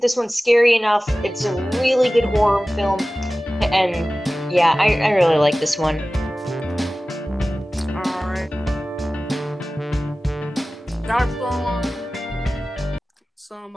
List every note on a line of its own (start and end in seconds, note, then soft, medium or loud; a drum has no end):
1.07 1.22 D2 medium
1.07 1.25 D3 medium
1.07 1.25 F3 medium
1.07 1.25 A3 medium
1.07 3.57 D4 medium
1.07 1.24 D4 medium
1.07 3.58 F4 medium
1.07 3.58 A4 medium
1.07 1.78 D5 medium
1.07 3.58 D5 medium
1.07 kick loud
1.07 closed hi-hat medium
1.25 muted clean electric guitar stroke soft
1.40 1.53 C3 medium
1.40 muted clean electric guitar stroke soft
1.40 closed hi-hat medium
1.56 1.81 F2 medium
1.56 1.72 F3 soft
1.56 1.72 A3 soft
1.56 1.72 D4 soft
1.72 muted clean electric guitar stroke soft
1.72 snare loud
1.72 closed hi-hat medium
1.72 tambourine loud
1.78 2.05 C5 medium
2.03 2.20 D3 medium
2.03 2.20 F3 medium
2.03 2.19 A3 medium
2.03 2.19 D4 medium
2.03 2.34 F5 medium
2.03 closed hi-hat medium
2.20 2.55 C2 medium
2.20 muted clean electric guitar stroke soft
2.34 2.52 D3 medium
2.34 2.51 F3 medium
2.34 2.51 A3 medium
2.34 2.50 D4 medium
2.34 2.67 E5 medium
2.34 kick medium
2.34 closed hi-hat medium
2.52 muted clean electric guitar stroke soft
2.67 2.91 D2 loud
2.67 2.97 D5 medium
2.67 muted clean electric guitar stroke soft
2.67 closed hi-hat medium
2.83 3.02 F3 soft
2.83 3.02 A3 soft
2.83 3.02 D4 soft
2.99 3.31 F5 medium
2.99 snare loud
2.99 closed hi-hat medium
2.99 tambourine loud
3.15 3.40 D2 medium
3.15 muted clean electric guitar stroke soft
3.29 3.61 D5 medium
3.29 muted clean electric guitar stroke soft
3.29 closed hi-hat medium
3.46 3.71 D2 medium
3.46 3.61 F3 soft
3.46 3.61 A3 soft
3.46 3.61 D4 soft
3.61 3.78 D3 medium
3.61 3.78 F3 medium
3.61 3.77 A3 medium
3.61 6.10 D4 medium
3.61 3.77 D4 medium
3.61 6.11 F4 medium
3.61 6.11 A4 medium
3.61 3.71 D5 medium
3.61 6.11 D5 medium
3.61 kick loud
3.61 closed hi-hat medium
3.78 muted clean electric guitar stroke soft
3.93 4.18 D2 medium
3.93 4.23 E5 medium
3.93 muted clean electric guitar stroke soft
3.93 closed hi-hat medium
4.10 4.24 F3 soft
4.10 4.25 A3 soft
4.10 4.25 D4 soft
4.25 4.49 D3 loud
4.25 4.57 D5 medium
4.25 muted clean electric guitar stroke soft
4.25 snare medium
4.25 closed hi-hat medium
4.25 tambourine loud
4.56 4.73 D3 medium
4.56 4.74 F3 medium
4.56 4.73 A3 medium
4.56 4.73 D4 medium
4.56 5.21 E5 medium
4.56 closed hi-hat medium
4.74 5.09 D3 medium
4.74 muted clean electric guitar stroke soft
4.88 5.05 D3 medium
4.88 5.05 F3 medium
4.88 5.05 A3 medium
4.88 5.04 D4 medium
4.88 kick medium
4.88 closed hi-hat medium
5.05 muted clean electric guitar stroke soft
5.20 5.44 D3 medium
5.20 6.04 D5 medium
5.20 muted clean electric guitar stroke soft
5.20 closed hi-hat medium
5.36 5.55 F3 soft
5.36 5.55 A3 soft
5.36 5.54 D4 medium
5.52 snare loud
5.52 closed hi-hat medium
5.52 tambourine loud
5.68 muted clean electric guitar stroke soft
5.82 6.07 A1 medium
5.82 muted clean electric guitar stroke soft
5.82 closed hi-hat medium
5.99 6.12 F3 soft
5.99 6.13 A3 medium
5.99 6.13 D4 medium
6.04 6.43 C5 medium
6.13 6.28 D2 medium
6.13 6.31 D3 medium
6.13 6.30 F3 medium
6.13 6.29 A3 medium
6.13 8.63 D4 medium
6.13 6.29 D4 medium
6.13 8.63 F4 medium
6.13 8.64 A4 medium
6.13 8.64 D5 medium
6.13 kick loud
6.13 closed hi-hat medium
6.30 muted clean electric guitar stroke soft
6.45 6.60 C3 medium
6.45 muted clean electric guitar stroke soft
6.45 closed hi-hat medium
6.62 6.88 F2 medium
6.62 6.76 F3 soft
6.62 6.77 A3 medium
6.62 6.77 D4 medium
6.77 muted clean electric guitar stroke soft
6.77 snare loud
6.77 closed hi-hat medium
6.77 tambourine loud
7.08 7.26 D3 medium
7.08 7.26 F3 medium
7.08 7.25 A3 medium
7.08 7.25 D4 medium
7.08 closed hi-hat medium
7.26 7.62 C2 medium
7.26 muted clean electric guitar stroke soft
7.40 7.57 D3 medium
7.40 7.57 F3 medium
7.40 7.56 A3 medium
7.40 7.56 D4 loud
7.40 kick medium
7.40 closed hi-hat medium
7.57 muted clean electric guitar stroke soft
7.73 7.97 D2 loud
7.73 muted clean electric guitar stroke soft
7.73 closed hi-hat medium
7.88 8.08 F3 medium
7.88 8.08 A3 medium
7.88 8.07 D4 medium
8.04 snare loud
8.04 closed hi-hat medium
8.04 tambourine loud
8.21 8.45 D2 medium
8.21 muted clean electric guitar stroke soft
8.34 muted clean electric guitar stroke soft
8.34 closed hi-hat medium
8.52 8.77 D2 medium
8.52 8.66 F3 soft
8.52 8.66 A3 soft
8.52 8.67 D4 medium
8.66 8.84 D3 medium
8.66 8.83 F3 medium
8.66 8.83 A3 medium
8.66 11.16 D4 medium
8.66 8.82 D4 loud
8.66 11.16 F4 medium
8.66 11.16 A4 medium
8.66 11.16 D5 medium
8.66 kick loud
8.66 closed hi-hat medium
8.83 muted clean electric guitar stroke soft
8.98 9.23 D2 medium
8.98 muted clean electric guitar stroke soft
8.98 closed hi-hat medium
9.14 9.29 F3 soft
9.14 9.29 A3 medium
9.14 9.29 D4 medium
9.29 9.54 D3 medium
9.29 muted clean electric guitar stroke soft
9.29 snare loud
9.29 closed hi-hat medium
9.29 tambourine medium
9.60 9.78 D3 medium
9.60 9.77 F3 medium
9.60 9.77 A3 medium
9.60 9.76 D4 medium
9.60 closed hi-hat medium
9.77 10.13 D3 medium
9.77 muted clean electric guitar stroke soft
9.92 10.10 D3 medium
9.92 10.09 F3 medium
9.92 10.08 A3 medium
9.92 10.08 D4 medium
9.92 kick medium
9.92 closed hi-hat medium
10.09 muted clean electric guitar stroke soft
10.25 10.49 D3 loud
10.25 muted clean electric guitar stroke soft
10.25 kick medium
10.25 closed hi-hat medium
10.42 10.61 F3 soft
10.42 10.60 A3 soft
10.42 10.60 D4 medium
10.56 snare loud
10.56 closed hi-hat medium
10.56 tambourine loud
10.72 muted clean electric guitar stroke soft
10.87 11.12 A1 medium
10.87 muted clean electric guitar stroke soft
10.87 closed hi-hat medium
11.04 11.19 F3 soft
11.04 11.19 A3 soft
11.04 11.19 D4 soft
11.19 11.32 G1 medium
11.19 11.36 G2 medium
11.19 11.36 G3 medium
11.19 11.36 A#3 medium
11.19 12.98 D4 medium
11.19 11.36 D4 medium
11.19 12.98 D4 medium
11.19 12.98 G4 medium
11.19 12.98 A#4 medium
11.19 12.14 D5 medium
11.19 12.98 D5 medium
11.19 kick loud
11.19 closed hi-hat medium
11.37 muted clean electric guitar stroke soft
11.50 11.63 E2 medium
11.50 muted clean electric guitar stroke soft
11.50 closed hi-hat medium
11.67 11.91 A#1 medium
11.67 11.82 G3 soft
11.67 11.82 A#3 soft
11.67 11.82 D4 soft
11.83 muted clean electric guitar stroke soft
11.83 snare loud
11.83 closed hi-hat medium
11.83 tambourine loud
12.13 12.31 G2 medium
12.13 12.30 G3 medium
12.13 12.30 A#3 medium
12.13 12.29 D4 medium
12.13 12.45 F5 loud
12.13 closed hi-hat medium
12.30 12.66 E1 medium
12.45 12.63 G2 medium
12.45 12.62 G3 medium
12.45 12.61 A#3 medium
12.45 12.61 D4 medium
12.45 12.76 E5 medium
12.45 kick medium
12.45 closed hi-hat medium
12.62 muted clean electric guitar stroke soft
12.77 12.98 G1 loud
12.77 12.98 D5 medium
12.77 muted clean electric guitar stroke soft
12.77 closed hi-hat medium
12.93 12.98 G3 soft
12.93 12.98 A#3 soft
12.93 12.98 D4 medium